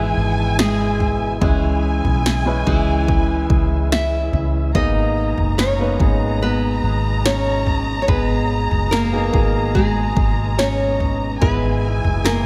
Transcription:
Already playing: fingered electric bass G#1, grand piano G#2 G#3 B3 E4 G#4, tonewheel organ B2 E3 G#3 E4, nylon-string guitar E3 E4, violin section G#5
0.17 fingered electric bass G#1
0.59 nylon-string guitar G#3 G#4, snare
1.00 floor tom
1.41 fingered electric bass C#2, tonewheel organ C#3 E3, grand piano C#3 G#3 C#4 E4 G#4, nylon-string guitar E3 E4, violin section G#5, kick, floor tom
2.04 fingered electric bass B1, floor tom
2.26 snare
2.45 grand piano G#3 C#4 E4 B4
2.66 fingered electric bass C#2, nylon-string guitar E3 E4, grand piano G#3 C#4 E4 G#4, kick, floor tom
3.08 kick, floor tom
3.50 fingered electric bass C#2, kick
3.92 nylon-string guitar E4 E5, snare
4.33 fingered electric bass C#2, floor tom
4.74 fingered electric bass G#1, grand piano G#2 A#3 B3 D#4 G#4, tonewheel organ B2 D#4, nylon-string guitar D#4 D#5, violin section A#5, kick, floor tom
5.38 fingered electric bass F#1, floor tom
5.58 nylon-string guitar C#4 C#5, snare
5.79 grand piano A#3 B3 D#4 B4
5.99 fingered electric bass G#1, grand piano G#3 B3 D#4 G#4, kick, floor tom
6.42 nylon-string guitar B3 B4
6.83 fingered electric bass G#1
7.26 nylon-string guitar C#4 C#5, snare
7.67 floor tom
8.02 nylon-string guitar C#5
8.07 fingered electric bass G#1, grand piano G#2 G#3 B3 D#4 G#4, nylon-string guitar B3 B4, kick, floor tom
8.71 fingered electric bass F#1, floor tom
8.91 nylon-string guitar A#3 A#4, snare
9.11 grand piano A#3 B3 D#4 G#4
9.32 fingered electric bass G#1, grand piano B2 A#3 D#4 G#4, kick, floor tom
9.75 nylon-string guitar G#3 G#4, kick
10.16 fingered electric bass G#1, kick
10.59 nylon-string guitar C#4 C#5, snare
11.00 floor tom
11.41 fingered electric bass G#1, grand piano G#2 G#3 B3 E4 G#4, tonewheel organ E3 G#3 E4, nylon-string guitar B3 B4, violin section G#5, kick, floor tom
12.04 fingered electric bass F#1, floor tom
12.24 nylon-string guitar A#3 A#4, snare

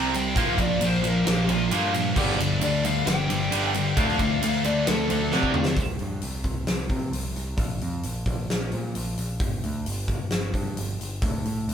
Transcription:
Already playing: picked electric bass C2, distorted electric guitar C3 G3 C4, lead electric guitar A#5
0.14 distorted electric guitar C3 G3 C4, lead electric guitar G5, ride
0.36 picked electric bass A#1, distorted electric guitar A#2 F3 A#3, lead electric guitar F5, kick, ride
0.58 picked electric bass A#1, distorted electric guitar A#2 F3 A#3, lead electric guitar D5, kick, ride
0.81 picked electric bass A#1, distorted electric guitar A#2 F3 A#3, ride
0.86 lead electric guitar C5
1.03 distorted electric guitar A#2 F3 A#3, ride
1.08 lead electric guitar A#4
1.25 picked electric bass A#1, distorted electric guitar A#2 F3 A#3, lead electric guitar G4, snare, ride
1.47 picked electric bass A#1, distorted electric guitar A#2 F3 A#3, ride
1.51 lead electric guitar F4
1.71 picked electric bass G2, distorted electric guitar A#2 F3 A#3, ride
1.93 distorted electric guitar A#2 F3 A#3, ride
2.16 picked electric bass G1, distorted electric guitar G2 D3 G3, kick, crash
2.29 snare
2.38 picked electric bass G1, distorted electric guitar G2 D3 G3, ride
2.60 picked electric bass D2, distorted electric guitar G2 D3 G3, lead electric guitar D5, ride
2.83 distorted electric guitar G2 D3 G3, lead electric guitar F5, ride
3.06 picked electric bass G1, distorted electric guitar G2 D3 G3, lead electric guitar G5, snare, ride
3.29 picked electric bass G1, distorted electric guitar G2 D3 G3, ride
3.52 picked electric bass G1, distorted electric guitar G2 D3 G3, ride
3.73 distorted electric guitar G2 D3 G3, ride
3.96 picked electric bass D2, distorted electric guitar D3 A3 D4, lead electric guitar F5, kick, ride
4.08 snare
4.18 picked electric bass D2, distorted electric guitar D3 A3 D4, kick, ride
4.23 lead electric guitar F5
4.42 picked electric bass D2, distorted electric guitar D3 A3 D4, lead electric guitar F5, ride
4.64 distorted electric guitar D3 A3 D4, lead electric guitar D5, ride
4.86 picked electric bass D2, distorted electric guitar D3 A3 D4, lead electric guitar A4, snare, ride
5.09 picked electric bass D2, distorted electric guitar D3 A3 D4, ride
5.32 picked electric bass C3, distorted electric guitar D3 A3 D4, snare
5.43 kick
5.54 distorted electric guitar D3 A3 D4, mid tom
5.65 snare
5.76 picked electric bass C2, kick, open hi-hat
5.99 picked electric bass G2, open hi-hat
6.21 picked electric bass C2, open hi-hat
6.44 picked electric bass C2, kick, open hi-hat
6.67 picked electric bass C2, snare, open hi-hat
6.89 picked electric bass C3, kick, open hi-hat
7.11 picked electric bass C2, open hi-hat
7.36 picked electric bass C2, open hi-hat
7.57 picked electric bass A#1, kick, open hi-hat
7.81 picked electric bass F2, open hi-hat
8.03 picked electric bass A#1, open hi-hat
8.26 picked electric bass A#1, kick, open hi-hat
8.50 picked electric bass A#1, snare, open hi-hat
8.72 picked electric bass A#2, open hi-hat
8.95 picked electric bass A#1, open hi-hat
9.17 picked electric bass A#1, open hi-hat
9.40 picked electric bass G1, kick, open hi-hat
9.64 picked electric bass D2, open hi-hat
9.86 picked electric bass G1, open hi-hat
10.08 picked electric bass G1, kick, open hi-hat
10.30 picked electric bass G1, snare, open hi-hat
10.54 picked electric bass G2, kick, open hi-hat
10.77 picked electric bass G1, open hi-hat
11.00 picked electric bass G1, open hi-hat
11.22 picked electric bass D2, kick, open hi-hat
11.45 picked electric bass A2, open hi-hat
11.68 picked electric bass D2, open hi-hat

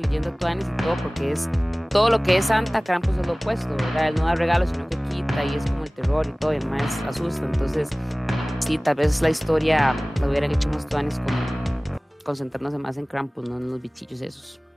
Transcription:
0.04 fingered electric bass C#2, kick, closed hi-hat
0.23 closed hi-hat
0.41 fingered electric bass B1, closed hi-hat
0.61 closed hi-hat
0.79 snare, closed hi-hat
0.98 closed hi-hat
1.16 fingered electric bass E2, closed hi-hat
1.36 closed hi-hat
1.53 kick, closed hi-hat
1.73 closed hi-hat
1.91 fingered electric bass C#2, closed hi-hat
2.11 closed hi-hat
2.29 snare, closed hi-hat
2.48 closed hi-hat
2.66 closed hi-hat
2.86 closed hi-hat
3.04 fingered electric bass C#2, kick, closed hi-hat
3.24 snare, closed hi-hat
3.41 fingered electric bass B1, closed hi-hat
3.61 closed hi-hat
3.79 snare, closed hi-hat
3.99 closed hi-hat
4.16 fingered electric bass E2, kick, closed hi-hat
4.36 closed hi-hat
4.53 kick, closed hi-hat
4.74 closed hi-hat
4.91 fingered electric bass C#2, closed hi-hat
5.11 closed hi-hat
5.29 snare, closed hi-hat
5.49 closed hi-hat
5.66 kick, closed hi-hat
5.86 closed hi-hat
6.03 fingered electric bass B1, kick, closed hi-hat
6.24 closed hi-hat
6.41 fingered electric bass A1, closed hi-hat
6.61 closed hi-hat
6.79 snare, closed hi-hat
6.99 closed hi-hat
7.16 fingered electric bass D2, closed hi-hat
7.36 closed hi-hat
7.53 kick, closed hi-hat
7.73 closed hi-hat
7.91 fingered electric bass B1, closed hi-hat
8.11 closed hi-hat
8.29 snare, closed hi-hat
8.49 closed hi-hat
8.66 closed hi-hat
8.86 closed hi-hat
9.03 fingered electric bass B1, kick, closed hi-hat
9.23 snare, closed hi-hat
9.41 fingered electric bass A1, closed hi-hat
9.61 closed hi-hat
9.79 snare, closed hi-hat
9.98 closed hi-hat
10.16 fingered electric bass D2, kick, closed hi-hat
10.36 closed hi-hat
10.54 kick, closed hi-hat
10.73 closed hi-hat
10.91 fingered electric bass B1, closed hi-hat
11.11 closed hi-hat
11.28 snare, closed hi-hat
11.48 closed hi-hat
11.66 kick, closed hi-hat
11.85 fingered electric bass F#1, closed hi-hat

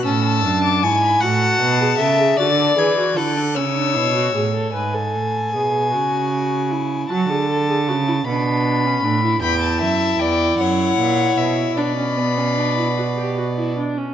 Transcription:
0.05 cello A2, viola C#4, violin A5 E6
0.24 violin A5
0.44 cello F#2, viola D4
0.64 violin D6
0.83 cello G#2, viola E4, violin G#5 C#6
1.04 violin B5
1.21 cello A2, viola F#4, violin F#5 A5
1.60 cello B2
1.80 viola G#4
1.98 cello C#3, viola A4, violin E5
2.19 viola G#4
2.37 cello D3, viola F#4, violin D5 A6
2.58 viola A4
2.78 cello E3, viola G#4, violin G#6
2.98 viola F#4
3.17 cello D3, viola E4, violin A4 F#6
3.36 viola D4
3.55 cello C#3, viola C#4, violin C#5 E6
3.76 viola D4
3.95 cello B2, viola E4
4.15 viola F#4
4.35 cello A2, viola G#4
4.55 viola A4
4.74 cello G#2, viola B4, violin G#5
4.94 viola A4
5.15 cello A2
5.54 cello B2, viola G#4
5.93 cello C#3, viola F#4
6.71 viola E4
7.10 cello F#3, viola F#4, violin A5
7.29 cello D3, viola G#4
7.50 viola A4
7.69 viola G#4
7.88 cello C#3, viola F#4
8.08 viola E4
8.26 cello B2, viola D4, violin B5
8.86 viola C#4
9.03 cello A2, viola D4
9.23 viola E4
9.42 cello E2, viola E4, violin G5 B5
9.62 violin A5
9.81 cello F#2, violin E5
10.19 cello E2, violin D5 G5
10.58 cello F#2, violin C#5 F#5
10.98 cello A#2
11.38 cello B2, violin E5
11.77 cello B2, viola D4, violin D5 B5
11.98 viola C#4
12.18 viola B3
12.37 viola C#4
12.57 viola D4
12.77 viola E4
12.98 viola F#4
13.18 viola G4
13.38 viola F#4
13.58 viola E4
13.78 viola D4
13.98 viola C#4

